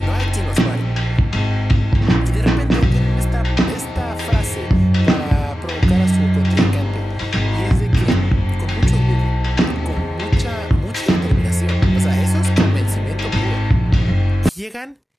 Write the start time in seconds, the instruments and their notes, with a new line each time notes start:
Already playing: upright bass F#1
0.20 ride
0.56 upright bass A#1, snare, hi-hat pedal, ride
0.96 ride
1.19 muted upright bass stroke, kick
1.33 upright bass G#1, ride
1.70 kick, ride
1.93 kick, ride
2.08 upright bass A#1, snare
2.46 snare
2.70 snare
2.83 upright bass B1, kick, ride
3.45 ride
3.57 upright bass D#2, snare, hi-hat pedal, ride
3.95 upright bass E2
4.19 ride
4.33 kick, ride
4.71 upright bass F#2, kick
4.94 ride
5.08 upright bass E2, snare, hi-hat pedal, ride
5.31 kick
5.69 ride
5.83 upright bass F#2, kick, ride
6.45 ride
6.57 upright bass G1, snare, hi-hat pedal, ride
7.19 muted upright bass stroke, ride
7.33 upright bass G#1, ride
7.71 upright bass A#1, kick
7.93 kick, snare, ride
8.08 upright bass F#1, snare, hi-hat pedal, ride
8.32 kick
8.69 ride
8.83 upright bass B1, kick, ride
9.44 ride
9.57 upright bass D#2, snare, hi-hat pedal, ride
9.96 upright bass E2
10.19 ride
10.33 kick, ride
10.71 kick
10.94 ride
11.08 upright bass F2, snare, hi-hat pedal, ride
11.31 kick
11.69 ride
11.82 upright bass F#2, kick, ride
12.44 ride
12.56 upright bass G1, snare, hi-hat pedal, ride
13.19 ride
13.32 upright bass G#1, ride
13.71 upright bass A#1, kick
13.93 kick, ride
14.08 upright bass F#1
14.46 snare